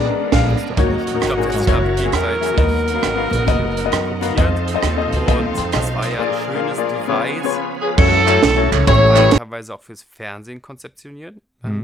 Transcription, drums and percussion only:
0.32 kick, snare, crash
0.77 kick, closed hi-hat
1.07 closed hi-hat
1.22 cross-stick, closed hi-hat
1.52 closed hi-hat
1.60 cross-stick
1.67 kick, closed hi-hat
1.97 closed hi-hat
2.12 cross-stick, closed hi-hat
2.43 closed hi-hat
2.58 kick, closed hi-hat
2.88 closed hi-hat
3.03 cross-stick, closed hi-hat
3.33 closed hi-hat
3.48 kick, closed hi-hat
3.77 closed hi-hat
3.92 cross-stick, closed hi-hat
4.23 closed hi-hat
4.30 cross-stick
4.37 kick, closed hi-hat
4.68 closed hi-hat
4.83 cross-stick, closed hi-hat
5.13 closed hi-hat
5.28 kick, closed hi-hat
5.58 closed hi-hat
5.72 cross-stick, closed hi-hat
6.02 closed hi-hat
6.10 cross-stick
7.98 kick, crash
8.28 clap, ride bell
8.43 snare, ride bell
8.72 clap, ride bell
8.87 kick, ride bell
9.16 clap, ride bell
9.31 snare, ride bell

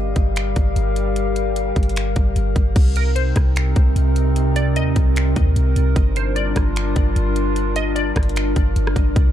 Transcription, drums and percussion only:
0.16 kick, closed hi-hat
0.36 finger snap, closed hi-hat
0.56 kick, closed hi-hat
0.76 closed hi-hat
0.96 closed hi-hat
1.16 closed hi-hat
1.36 closed hi-hat
1.56 closed hi-hat
1.76 kick, closed hi-hat
1.83 closed hi-hat
1.89 closed hi-hat
1.96 finger snap, closed hi-hat
2.16 kick, closed hi-hat
2.36 closed hi-hat
2.56 kick, closed hi-hat
2.76 kick, closed hi-hat, crash
2.96 closed hi-hat
3.16 closed hi-hat
3.36 kick, cross-stick, closed hi-hat
3.56 finger snap, closed hi-hat
3.76 kick, closed hi-hat
3.96 closed hi-hat
4.16 closed hi-hat
4.36 closed hi-hat
4.56 closed hi-hat
4.76 closed hi-hat
4.96 kick, closed hi-hat
5.16 finger snap, closed hi-hat
5.36 kick, closed hi-hat
5.56 closed hi-hat
5.76 closed hi-hat
5.96 kick, closed hi-hat
6.16 closed hi-hat
6.36 closed hi-hat
6.56 kick, cross-stick, closed hi-hat
6.76 finger snap, closed hi-hat
6.96 kick, closed hi-hat
7.16 closed hi-hat
7.36 closed hi-hat
7.56 closed hi-hat
7.76 closed hi-hat
7.96 closed hi-hat
8.16 kick, cross-stick, closed hi-hat
8.23 closed hi-hat
8.29 closed hi-hat
8.36 finger snap, closed hi-hat
8.56 kick, closed hi-hat
8.76 closed hi-hat
8.87 cross-stick
8.96 kick, closed hi-hat
9.16 kick, closed hi-hat

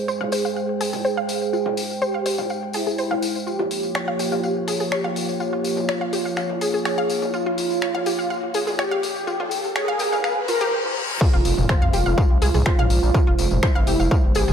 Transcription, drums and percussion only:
0.08 tambourine
0.21 mid tom
0.32 open hi-hat, tambourine
0.46 tambourine
0.56 tambourine
0.81 open hi-hat, tambourine
0.93 mid tom, open hi-hat, tambourine
1.05 tambourine
1.29 open hi-hat, tambourine
1.42 tambourine
1.53 tambourine
1.66 mid tom
1.77 open hi-hat, tambourine
1.90 tambourine
2.02 tambourine
2.26 open hi-hat, tambourine
2.38 mid tom, tambourine
2.50 tambourine
2.73 open hi-hat, tambourine
2.86 tambourine
2.98 open hi-hat, tambourine
3.11 mid tom
3.22 open hi-hat, tambourine
3.35 tambourine
3.47 tambourine
3.59 mid tom
3.71 open hi-hat, tambourine
3.83 tambourine
3.95 finger snap, tambourine
4.19 open hi-hat, tambourine
4.32 mid tom, tambourine
4.43 tambourine
4.68 open hi-hat, tambourine
4.80 open hi-hat, tambourine
4.92 finger snap, tambourine
5.04 mid tom
5.16 open hi-hat, tambourine
5.29 tambourine
5.40 tambourine
5.64 open hi-hat, tambourine
5.77 mid tom, tambourine
5.89 finger snap, tambourine
6.13 open hi-hat, tambourine
6.26 tambourine
6.36 finger snap, tambourine
6.50 mid tom
6.61 open hi-hat, tambourine
6.74 tambourine
6.85 finger snap, open hi-hat, tambourine
7.10 open hi-hat, tambourine
7.22 mid tom, tambourine
7.34 tambourine
7.58 open hi-hat, tambourine
7.70 tambourine
7.81 finger snap, tambourine
7.95 mid tom
8.06 open hi-hat, tambourine
8.20 tambourine
8.30 tambourine
8.54 open hi-hat, tambourine
8.67 mid tom, open hi-hat, tambourine
8.79 finger snap, tambourine
9.03 open hi-hat, tambourine
9.16 tambourine
9.28 tambourine
9.40 mid tom
9.51 open hi-hat, tambourine
9.64 tambourine
9.76 finger snap, tambourine
9.99 open hi-hat, tambourine
10.12 mid tom, tambourine
10.24 finger snap, tambourine
10.48 open hi-hat, tambourine
10.61 tambourine
11.21 kick, tambourine, crash
11.45 open hi-hat, tambourine
11.58 mid tom, tambourine
11.69 finger snap, kick, tambourine
11.93 open hi-hat, tambourine
12.06 tambourine
12.18 kick, tambourine
12.42 open hi-hat, tambourine
12.54 mid tom, open hi-hat, tambourine
12.66 finger snap, kick
12.78 mid tom
12.90 open hi-hat, tambourine
13.03 tambourine
13.14 kick, tambourine
13.39 open hi-hat, tambourine
13.51 mid tom, tambourine
13.63 finger snap, kick, tambourine
13.87 open hi-hat, tambourine
14.00 tambourine
14.11 kick, tambourine
14.35 open hi-hat, tambourine
14.48 mid tom, tambourine

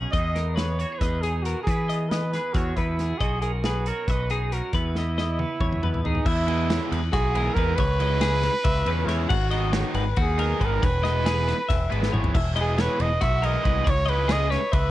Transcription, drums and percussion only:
0.13 kick, closed hi-hat
0.36 snare, closed hi-hat
0.57 snare, closed hi-hat
0.79 closed hi-hat
1.01 kick, snare, closed hi-hat
1.23 closed hi-hat
1.45 closed hi-hat
1.67 kick, closed hi-hat
1.90 closed hi-hat
2.11 snare, closed hi-hat
2.33 snare, closed hi-hat
2.54 kick, closed hi-hat
2.77 kick, closed hi-hat
2.99 snare, closed hi-hat
3.21 kick, closed hi-hat
3.42 closed hi-hat
3.64 snare, closed hi-hat
3.86 closed hi-hat
4.08 kick, closed hi-hat
4.30 closed hi-hat
4.52 closed hi-hat
4.73 kick, closed hi-hat
4.95 snare
5.18 snare
5.39 high tom
5.61 kick, mid tom
5.73 mid tom
5.83 mid tom
5.94 floor tom
6.05 floor tom
6.15 floor tom
6.26 kick, crash
6.48 ride
6.70 snare, ride
6.92 ride
7.13 kick, snare, ride
7.35 ride
7.57 kick, ride
7.78 kick, ride
8.00 ride
8.21 snare, ride
8.43 snare, ride
8.64 kick, ride
8.86 ride
9.09 snare, ride
9.30 kick, crash
9.51 ride
9.73 snare, ride
9.94 ride
10.16 kick, ride
10.39 ride
10.61 kick, ride
10.83 kick, ride
11.05 snare, ride
11.26 snare, ride
11.48 snare, ride
11.70 kick, snare, ride
11.92 ride
12.03 snare
12.14 mid tom
12.24 floor tom
12.35 kick, crash
12.56 ride
12.78 snare, ride
13.00 ride
13.21 kick, snare, ride
13.43 ride
13.65 kick, ride
13.87 kick, ride
14.08 ride
14.29 snare, ride
14.52 snare, ride
14.73 kick, ride

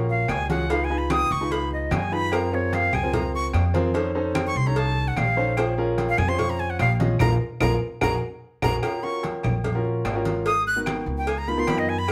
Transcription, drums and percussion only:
0.09 high conga
0.28 cowbell, high conga, low timbale, low agogo, claves
0.50 cowbell, high conga
0.69 cowbell, high conga, low agogo
0.90 high conga
1.10 cowbell, high conga, low timbale, low agogo, claves
1.31 high conga
1.50 cowbell, high conga, low agogo
1.71 high conga
1.91 cowbell, high conga, low timbale, low agogo, claves
2.12 high conga
2.32 cowbell, high conga, low agogo, claves
2.52 high conga
2.73 cowbell, high conga, low timbale, low agogo
2.93 high conga, low conga, low agogo, claves
3.13 cowbell, high conga, low conga, low agogo
3.34 high conga
3.53 cowbell, high conga, low timbale, low agogo, claves
3.75 cowbell, high conga
3.94 cowbell, high conga, low agogo
4.15 high conga
4.35 cowbell, high conga, low timbale, low agogo, claves
4.56 high conga
4.76 cowbell, high conga, low agogo
4.96 high conga
5.16 cowbell, high conga, low timbale, low agogo, claves
5.37 high conga
5.57 cowbell, high conga, low agogo, claves
5.78 high conga
5.98 cowbell, high conga, low timbale, low agogo
6.18 high conga, low conga, low agogo, claves
6.38 cowbell, high conga, low conga, low agogo
6.59 high conga
6.79 cowbell, high conga, low timbale, low agogo, claves
7.00 cowbell, high conga
7.19 cowbell, low conga, high timbale, claves
7.60 cowbell, low conga, high timbale, claves
8.01 cowbell, low conga, high timbale, claves
8.62 cowbell, low conga, high timbale, claves
8.83 cowbell, high conga, low agogo, claves
9.04 high conga
9.23 cowbell, high conga, low timbale, low agogo
9.43 high conga, low conga, low agogo, claves
9.64 cowbell, high conga, low conga, low agogo
9.85 high conga
10.05 cowbell, high conga, low timbale, low agogo, claves
10.25 cowbell, high conga
10.46 cowbell, high conga, low agogo
10.66 high conga
10.86 cowbell, high conga, low timbale, low agogo, claves
11.07 high conga
11.27 cowbell, high conga, low agogo
11.48 high conga
11.67 cowbell, high conga, low timbale, low agogo, claves
11.88 high conga
12.08 cowbell, low agogo, claves

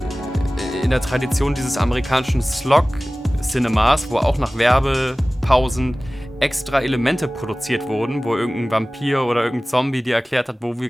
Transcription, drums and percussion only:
0.11 open hi-hat, shaker
0.23 shaker
0.35 kick, shaker
0.47 shaker
0.59 open hi-hat
0.71 shaker
0.83 kick, shaker
0.96 shaker
1.07 open hi-hat
1.20 shaker
1.32 kick, shaker
1.44 shaker
1.56 open hi-hat, shaker
1.68 shaker
1.74 shaker
1.80 kick, shaker
1.92 shaker
2.04 open hi-hat, shaker
2.17 shaker
2.28 kick, shaker
2.41 shaker
2.52 open hi-hat
2.65 shaker
2.77 kick, shaker
2.89 shaker
3.01 open hi-hat
3.13 shaker
3.25 kick, shaker
3.38 shaker
3.49 open hi-hat, shaker
3.62 shaker
3.68 shaker
3.73 kick, shaker
3.86 shaker
3.98 open hi-hat, shaker
4.10 shaker
4.22 kick, shaker
4.34 shaker
4.46 open hi-hat, shaker
4.59 shaker
4.70 kick, shaker
4.83 shaker
4.94 open hi-hat, shaker
5.07 shaker
5.19 kick, shaker
5.31 shaker
5.43 kick

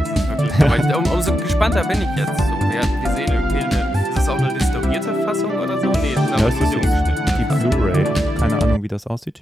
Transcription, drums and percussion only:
0.05 closed hi-hat
0.16 kick, snare, closed hi-hat
0.39 closed hi-hat
0.50 closed hi-hat
0.61 kick, closed hi-hat
0.83 closed hi-hat
0.94 closed hi-hat
1.05 kick, snare, closed hi-hat
1.28 closed hi-hat
1.38 closed hi-hat
1.50 kick, closed hi-hat
1.72 closed hi-hat
1.83 closed hi-hat
1.94 kick, snare, closed hi-hat
2.16 open hi-hat
2.27 closed hi-hat
2.39 kick, closed hi-hat
2.61 closed hi-hat
2.72 closed hi-hat
2.83 kick, snare, clap, closed hi-hat
3.05 closed hi-hat
3.16 closed hi-hat
3.27 kick, closed hi-hat
3.50 closed hi-hat
3.61 closed hi-hat
3.72 kick, snare, clap, closed hi-hat
3.94 open hi-hat
4.05 closed hi-hat
4.16 kick, closed hi-hat
4.39 closed hi-hat
4.50 closed hi-hat
4.61 kick, snare, clap, closed hi-hat
4.83 closed hi-hat
4.94 closed hi-hat
5.94 kick, closed hi-hat, crash
6.17 closed hi-hat
6.28 closed hi-hat
6.39 kick, snare, clap, closed hi-hat
6.61 closed hi-hat
6.72 closed hi-hat
6.83 kick, closed hi-hat
7.05 closed hi-hat
7.17 closed hi-hat
7.27 kick, snare, clap, closed hi-hat
7.50 open hi-hat
7.61 closed hi-hat
7.72 kick, closed hi-hat
7.94 closed hi-hat
8.06 closed hi-hat
8.16 kick, snare, clap, closed hi-hat
8.39 closed hi-hat
8.50 closed hi-hat
8.61 kick, closed hi-hat

